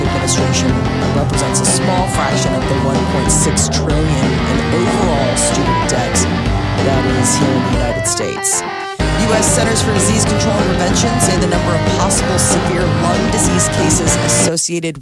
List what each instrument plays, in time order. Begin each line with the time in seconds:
0.05 picked electric bass F1, distorted electric guitar F2 C3 F3, lead electric guitar F5, kick, open hi-hat
0.09 lead electric guitar F4
0.20 picked electric bass F1, distorted electric guitar F2 C3, open hi-hat
0.35 picked electric bass F1, distorted electric guitar F2 C3, lead electric guitar C4 C5, snare, open hi-hat
0.51 picked electric bass F1, distorted electric guitar F2 C3 F3, open hi-hat
0.68 picked electric bass F2, distorted electric guitar F2 C3, lead electric guitar A3 A4, kick, open hi-hat
0.84 picked electric bass F1, distorted electric guitar F2 C3 F3, kick, open hi-hat
1.01 picked electric bass F1, distorted electric guitar F2 C3, snare, open hi-hat
1.17 picked electric bass F1, distorted electric guitar F2 C3, kick, open hi-hat
1.33 picked electric bass C2, distorted electric guitar C3 G3 C4, lead electric guitar G3 G4, kick, open hi-hat
1.48 picked electric bass C2, distorted electric guitar C3 G3, open hi-hat
1.64 picked electric bass C2, distorted electric guitar C3 G3, lead electric guitar C4 C5, snare, open hi-hat
1.80 picked electric bass C2, distorted electric guitar C3 G3 C4, open hi-hat
1.96 picked electric bass C2, distorted electric guitar C3 G3, lead electric guitar G4 G5, kick, open hi-hat
2.12 picked electric bass C2, distorted electric guitar C3 G3 C4, kick, open hi-hat
2.21 lead electric guitar E4 E5
2.28 picked electric bass C2, distorted electric guitar C3 G3, snare, open hi-hat
2.45 picked electric bass C2, distorted electric guitar C3 G3, kick, open hi-hat
2.55 lead electric guitar C4 C5
2.61 picked electric bass D#2, distorted electric guitar D#3 A#3 D#4, lead electric guitar G3 G4, kick, open hi-hat
2.77 picked electric bass D#2, distorted electric guitar D#3 A#3, open hi-hat
2.94 picked electric bass D#2, distorted electric guitar D#3 A#3, snare, open hi-hat
3.09 picked electric bass D#2, distorted electric guitar D#3 A#3 D#4, open hi-hat
3.25 distorted electric guitar D#3 A#3, picked electric bass D#3, kick, snare
3.41 picked electric bass D#2, distorted electric guitar D#3 A#3 D#4
3.57 picked electric bass D#2, distorted electric guitar D#3 A#3, mid tom
3.74 picked electric bass D#2, distorted electric guitar D#3 A#3, floor tom
3.89 picked electric bass D#2, distorted electric guitar D#3 A#3 D#4, kick, open hi-hat
4.06 picked electric bass D#2, distorted electric guitar D#3 A#3 D#4
4.21 picked electric bass D#2, distorted electric guitar D#3 A#3 D#4, lead electric guitar A3, snare, open hi-hat
4.26 lead electric guitar A4
4.38 picked electric bass D#2, distorted electric guitar D#3 A#3 D#4, lead electric guitar A#3, kick
4.43 lead electric guitar A4
4.54 picked electric bass D#2, distorted electric guitar D#3 A#3 D#4, lead electric guitar A#4, kick, open hi-hat
4.69 picked electric bass A#2, distorted electric guitar A#3 D#4
4.73 distorted electric guitar D#3
4.85 picked electric bass A1, distorted electric guitar D#3 A#3 D#4, snare, open hi-hat
5.03 picked electric bass A#1, distorted electric guitar A#2 F3 A#3, kick, crash
5.17 picked electric bass A#1, distorted electric guitar A#2 F3 A#3, lead electric guitar D4 D5
5.33 picked electric bass A#1, distorted electric guitar A#2 F3 A#3, lead electric guitar D4 D5
5.50 picked electric bass A#1, distorted electric guitar A#2 F3 A#3, lead electric guitar F4 F5, snare, open hi-hat
5.66 picked electric bass A#1, distorted electric guitar A#2 F3 A#3, lead electric guitar E4 E5, kick
5.82 picked electric bass A#1, distorted electric guitar A#2 F3 A#3, lead electric guitar D4 D5, kick, open hi-hat
5.97 picked electric bass A#1, distorted electric guitar A#2 F3 A#3, lead electric guitar C4 C5
6.13 picked electric bass F2, distorted electric guitar A#2 F3 A#3, lead electric guitar D4 D5, snare, open hi-hat
6.30 picked electric bass F1, distorted electric guitar A#2 F3 A#3
6.45 picked electric bass G1, distorted electric guitar G2 D3 G3, kick, open hi-hat
6.60 picked electric bass G1, distorted electric guitar G2 D3 G3
6.75 picked electric bass G1, distorted electric guitar G2 D3 G3, lead electric guitar A3, snare, open hi-hat
6.79 lead electric guitar A4
6.92 picked electric bass G1, distorted electric guitar G2 D3 G3, lead electric guitar B3 B4, kick
7.07 picked electric bass G1, distorted electric guitar G2 D3 G3, kick, open hi-hat
7.25 picked electric bass D2, distorted electric guitar G2 D3 G3
7.40 distorted electric guitar G2 D3 G3, picked electric bass G2, snare, open hi-hat
7.56 distorted electric guitar G2 D3 G3
7.73 lead electric guitar D4 D5, kick, crash
7.90 lead electric guitar E4 E5
8.05 lead electric guitar F4 F5
8.20 lead electric guitar G4 G5
8.38 lead electric guitar G4 G5
8.53 lead electric guitar F4 A4 F5 A5
8.67 lead electric guitar G4 G5
8.99 picked electric bass G#1, distorted electric guitar G#2 D#3 G#3, lead electric guitar D#4 D#5, kick, crash
9.14 picked electric bass G#1, lead electric guitar D#4 D#5
9.31 picked electric bass G#1, snare, open hi-hat
9.47 picked electric bass G#1, lead electric guitar D4 D5, kick
9.62 picked electric bass G#1, distorted electric guitar G#2 D#3 G#3, lead electric guitar C4 C5, kick, open hi-hat
9.80 picked electric bass F1
9.95 picked electric bass G#1, snare, open hi-hat
10.11 picked electric bass G#1, kick
10.25 picked electric bass G#1, distorted electric guitar G#2 D#3 G#3, lead electric guitar D4 D5, kick, open hi-hat
10.41 picked electric bass D#2
10.57 picked electric bass G#1, lead electric guitar C4 C5, snare, open hi-hat
10.74 picked electric bass G#1, kick
10.90 picked electric bass F2, distorted electric guitar G#2 D#3 G#3, kick, open hi-hat
11.03 picked electric bass G#1, lead electric guitar F4 F5
11.21 picked electric bass G#1, snare, open hi-hat
11.38 picked electric bass G#2, kick
11.52 picked electric bass G#1, distorted electric guitar G#2 D#3 G#3, lead electric guitar D#4 D#5, kick, open hi-hat
11.66 lead electric guitar D#4 D#5
11.70 picked electric bass G#1
11.86 picked electric bass G#1, snare, open hi-hat
11.98 picked electric bass G#1, lead electric guitar D4 D5, kick
12.14 picked electric bass G#1, distorted electric guitar G#2, lead electric guitar C4 C5, kick, open hi-hat
12.20 distorted electric guitar D#3 G#3
12.32 picked electric bass F1
12.48 picked electric bass G#1, snare, open hi-hat
12.65 picked electric bass G#1, kick
12.79 picked electric bass G#1, distorted electric guitar G#2 D#3, lead electric guitar C4 C5, kick, open hi-hat
12.83 distorted electric guitar G#3
12.95 picked electric bass D#2
13.09 picked electric bass G#1, lead electric guitar D#5, open hi-hat
13.14 lead electric guitar D#4, snare
13.29 picked electric bass G#1, kick
13.44 picked electric bass F2, distorted electric guitar G#2 D#3 G#3, kick, open hi-hat
13.57 picked electric bass G#1, lead electric guitar D#5
13.62 lead electric guitar D#4
13.74 picked electric bass G#1, snare, open hi-hat
13.92 picked electric bass A1, kick
14.06 picked electric bass A#1, distorted electric guitar A#2 F3 A#3, lead electric guitar D4 D5, kick, crash
14.20 picked electric bass A#1, lead electric guitar D5
14.25 lead electric guitar D4
14.37 picked electric bass A#1, snare, open hi-hat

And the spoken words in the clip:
administration represents a small fraction of the 1.6 trillion in overall student debt that is here in the United States. U.S. Centers for Disease Control and Prevention say the number of possible severe lung disease cases associated